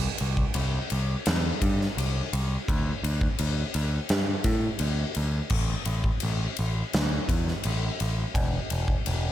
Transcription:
0.18 C2, ride
0.37 kick
0.54 C2, ride
0.90 C2, ride
1.26 E2, snare, ride
1.62 G2, kick, ride
1.81 snare
1.97 C2, ride
2.33 C2, ride
2.68 D2, kick, ride
3.03 D2, ride
3.21 kick
3.39 D2, ride
3.74 D2, ride
4.09 G2, snare, ride
4.44 A2, kick, ride
4.79 D2, ride
5.15 D2, ride
5.50 A1, kick, crash
5.85 A1, ride
6.04 kick
6.20 A1, ride
6.57 A1, ride
6.93 D2, snare, ride
7.28 E2, kick, ride
7.48 snare
7.64 A1, ride
8.00 A1, ride
8.34 E1, kick, ride
8.70 E1, ride
8.88 kick
9.06 E1, ride

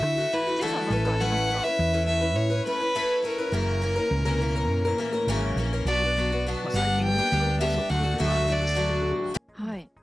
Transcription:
Already playing: A3 E4 F#4 E5
0.03 D3
0.18 A3 E4 F#4
0.32 E3 A3 E4 F#4 B4
0.47 A3 E4 F#4
0.61 D3 E3 A3 E4 F#4 A4
0.90 A1 A3 C#4 E4 B4
1.05 C#4 E4 B4
1.20 A3 C#4 E4 B4 F#5
1.50 A3 C#4 E4 B4
1.63 C#4 E4 B4 E5
1.79 E2
1.93 A3 C#4 E4 B4
2.06 A3 C#4 E4 B4 E5
2.21 C#4 E4 B4
2.36 A2 C#5
2.50 C#4 E4 B4
2.66 A3 C#4 E4 B4
2.80 C#4 E4 B4
2.95 A3 C#4 E4 B4
3.23 A3 C#4 E4 A#4 B4
3.38 C#4 E4 B4
3.52 F#1 F#2 C#3 E3 A#3 C#4 A#4
3.81 E3 A#3 C#4 A#4
3.96 E3 A#3 C#4 A#4
4.11 C#2
4.25 F#2 C#3 E3 A#3 C#4 A#4
4.41 E3 A#3 C#4 A#4
4.56 E3 A#3 C#4 A#4
4.69 F#2
4.85 E3 A#3 C#4 A#4
4.98 E3 A#3 C#4 A#4
5.13 E3 A#3 C#4 A#4
5.27 G#1 F#2 C#3 E3 A#3 C#4 A#4
5.56 A#1 E3 A#3 C#4 A#4
5.73 E3 A#3 C#4 A#4
5.85 B1 B2 F#3 B3 D4 F#4 D5
6.03 B3 D4 F#4
6.17 F#3 B3 D4 F#4
6.32 B3 D4 F#4
6.47 B2 F#3 B3 D4 F#4
6.74 G1 G2 D3 G3 B3 D4 G4 F#5
7.04 G5
7.18 G3 B3 D4 G4
7.32 D2 G3 B3 D4 G4
7.60 G2 D3 G3 B3 D4 G4 E5
7.74 G3 B3 D4 G4
7.89 D2 F#3 A3 D4 F#4 F#5
8.03 A3 D4 F#4
8.18 D2 D3 F#3 A3 D4 F#4 E5
8.48 F#3 A3 D4 F#4
8.52 D5
8.62 A3 D4 F#4
8.75 D3 F#3 A3 D4 F#4

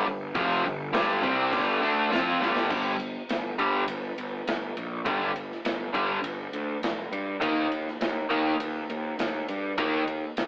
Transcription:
0.06 G1 G2 D3
0.35 F1 F2 C3 F3, kick, open hi-hat
0.64 G1 G2 D3
0.93 G1 G2 D3 G3, snare, open hi-hat
1.23 C2 C3 G3 C4, kick
1.52 G1 G2 D3 G3, kick, open hi-hat
1.81 D2 D3 A3 D4
2.11 F2 F3 C4 F4, snare, open hi-hat
2.40 G1 G2 D3 G3, snare
2.57 snare
2.70 G1 G2 D3 G3, kick, crash
3.00 ride
3.29 G1, snare, ride
3.59 G1 G2 D3 G3, ride
3.88 G1, ride
4.18 G1, ride
4.47 G1, snare, ride
4.77 A#1, ride
5.06 G1 G2 D3 G3, kick, ride
5.36 ride
5.52 snare
5.65 G1, snare, ride
5.94 G1 G2 D3 G3, ride
6.24 G1, ride
6.52 D2, ride
6.82 F1, snare, ride
7.12 G2, ride
7.41 D#2 D#3 A#3 D#4, kick, ride
7.72 ride
7.88 snare
8.01 D#2, snare, ride
8.30 D#2 D#3 A#3 D#4, ride
8.59 D#2, ride
8.90 D#2, ride
9.19 D#2, snare, ride
9.48 G2, ride
9.78 D#2 D#3 A#3 D#4, kick, ride
10.08 ride
10.37 D#2, snare, ride

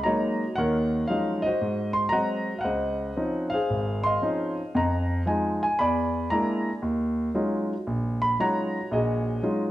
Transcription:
0.03 F#3 G#3 A#3 D#4 C#5 D#5 A#5
0.55 D#2 D#3 A#4 C#5 F#5
1.07 F3 F#3 G#3 C#4 D#4 F5
1.42 F#4 C5 D#5
1.61 G#2
1.93 C6
2.09 F#3 G#3 D#5 F#5 A#5
2.13 C4
2.58 F5 F#5
2.64 C#2 C5 D#5
3.17 F3 C4 C#4 D#4
3.50 F5
3.54 G#4 C5
3.70 G#1
4.04 D#5 F5 C6
4.22 F3 C4 C#4 D#4
4.75 F2 D#5 A#5
5.26 F3 G#3 D#4 G#5
5.63 G#5
5.79 E2 D5 G#5 B5
6.30 G#3 A#3 D4 E4 D5 A#5
6.82 D#2
7.34 F#3 G#3 C#4 D#4 F4
7.87 A#1
8.22 B5
8.39 F#3 G#3 C#4 D#4 F4 C#5 F#5 A#5
8.91 A#1 F#4 G#4 D#5
9.43 F#3 G#3 C#4 D#4 F4

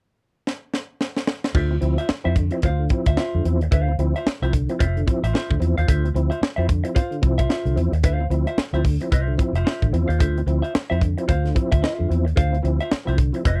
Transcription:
0.47 snare
0.74 snare
1.01 snare
1.16 snare
1.27 snare
1.44 snare
1.54 D2 D3 F4 C5 E5, kick, crash
1.71 C4 E4
1.81 D2 F3 C4 E4, muted clean electric guitar stroke, closed hi-hat
1.98 F4 C5 E5, closed hi-hat
2.09 muted clean electric guitar stroke, muted fingered electric bass stroke, snare
2.24 F2 F3 C4 E4 F4 C5 E5
2.35 D3, muted clean electric guitar stroke, kick, closed hi-hat
2.51 F3 C4 E4, muted clean electric guitar stroke, closed hi-hat
2.62 D2 C4 E4 F4 C5 F5, kick, closed hi-hat
2.79 D3
2.89 F3 C4 E4, muted clean electric guitar stroke, kick, closed hi-hat
3.06 D2 F4 C5 E5, kick, closed hi-hat
3.17 C4 E4 F4 C5 E5, snare
3.35 F2 D3
3.45 E2 F3 C4 E4, muted clean electric guitar stroke, closed hi-hat
3.61 D#2, muted clean electric guitar stroke, closed hi-hat
3.71 D2 D3 F4 C5 F5, kick, closed hi-hat
3.89 C4 E4
3.99 D2 F3 C4 E4, muted clean electric guitar stroke, closed hi-hat
4.16 F4 C5 E5, closed hi-hat
4.26 muted fingered electric bass stroke, muted clean electric guitar stroke, snare
4.42 C2 F3 C4 E4 F4 C5 E5, closed hi-hat
4.53 D3, muted clean electric guitar stroke, kick, closed hi-hat
4.69 F3 C4 E4, muted clean electric guitar stroke, closed hi-hat
4.79 F1 C4 E4 F4 C5 E5, kick, closed hi-hat
4.97 D3, closed hi-hat
5.06 F3 C4 E4, muted clean electric guitar stroke, kick, closed hi-hat
5.23 A1 F4 C5 E5, closed hi-hat
5.33 C4 E4 F4 C5 E5, snare
5.50 D2 D3, kick
5.60 E2 F3 C4 E4, muted clean electric guitar stroke, closed hi-hat
5.78 D#2 F4 C5 F5, closed hi-hat
5.87 D2 D3 F4 C5 E5, kick, closed hi-hat
6.05 C4 E4, closed hi-hat
6.14 D2 F3 C4 E4, muted clean electric guitar stroke, closed hi-hat
6.30 F4 C5 E5, closed hi-hat
6.41 muted clean electric guitar stroke, muted fingered electric bass stroke, snare
6.56 F2 F3 C4 E4 F4 C5 E5
6.67 D3, muted clean electric guitar stroke, kick, closed hi-hat
6.84 F3 C4 E4, muted clean electric guitar stroke, closed hi-hat
6.95 C4 E4 F4 C5 F5, kick, closed hi-hat
7.11 D3, closed hi-hat
7.22 C2 F3 C4 E4, muted clean electric guitar stroke, kick, closed hi-hat
7.38 F4 C5 E5, kick, closed hi-hat
7.49 C4 E4 F4 C5 E5, snare
7.65 C2 D3, closed hi-hat
7.76 E2 F3 C4 E4, muted clean electric guitar stroke, closed hi-hat
7.92 D#2, muted clean electric guitar stroke, closed hi-hat
8.03 D2 D3 F4 C5 F5, kick, closed hi-hat
8.21 C4 E4
8.30 D2 F3 C4 E4, muted clean electric guitar stroke, closed hi-hat
8.47 F4 C5 E5, closed hi-hat
8.58 muted fingered electric bass stroke, snare
8.73 D2 F3 C4 E4 F4 C5 E5, closed hi-hat
8.85 D3, muted clean electric guitar stroke, kick, open hi-hat
9.01 F3 C4 E4, muted clean electric guitar stroke, closed hi-hat
9.11 C2 C4 E4 F4 C5 E5, kick, closed hi-hat
9.28 D3
9.37 F3 C4 E4, muted clean electric guitar stroke, kick, closed hi-hat
9.53 F1 C5 E5, closed hi-hat
9.57 F4
9.65 C4 E4 F4 C5 E5, snare
9.82 A1 D3, kick, closed hi-hat
9.92 E2 F3 C4 E4, muted clean electric guitar stroke, closed hi-hat
10.08 D#2 F4 C5 F5, closed hi-hat
10.19 D2 D3 F4 C5 E5, kick, closed hi-hat
10.38 C4 E4, closed hi-hat
10.46 D2 F3 C4 E4, muted clean electric guitar stroke, closed hi-hat
10.62 F4 C5 E5, closed hi-hat
10.75 muted fingered electric bass stroke, snare
10.90 F2 F3 C4 E4 F4 C5 E5, closed hi-hat
11.01 D3, muted clean electric guitar stroke, kick, closed hi-hat
11.18 F3 C4 E4, muted clean electric guitar stroke, closed hi-hat
11.28 D2 C4 E4 F4 C5 F5, kick, closed hi-hat
11.44 D3, snare, closed hi-hat
11.55 F3 C4 E4, muted clean electric guitar stroke, kick, closed hi-hat
11.72 D2 F4 C5 E5, kick, closed hi-hat
11.82 C4 E4 B4 E5, snare
11.93 F4 C5
11.99 F2 D3
12.09 E2 F3 C4 E4, muted clean electric guitar stroke, closed hi-hat
12.25 D#2, muted clean electric guitar stroke, closed hi-hat
12.36 D2 D3 F4 C5 F5, kick, closed hi-hat
12.52 C4 E4, closed hi-hat
12.62 D2 F3 C4 E4, muted clean electric guitar stroke, closed hi-hat
12.80 F4 C5 E5, closed hi-hat
12.91 muted clean electric guitar stroke, muted fingered electric bass stroke, snare
13.05 C2 F3 C4 E4 C5 E5, closed hi-hat
13.10 F4
13.16 D3, muted clean electric guitar stroke, kick, closed hi-hat
13.33 F3 C4 E4, muted clean electric guitar stroke, closed hi-hat
13.45 F1 C4 E4 F4 C5 E5, kick, closed hi-hat

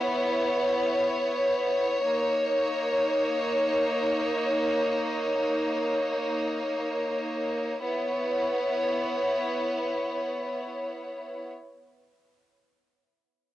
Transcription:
Already playing: B3 E4 C#5
2.04 A#3 D#4
7.82 B3 E4 C#5

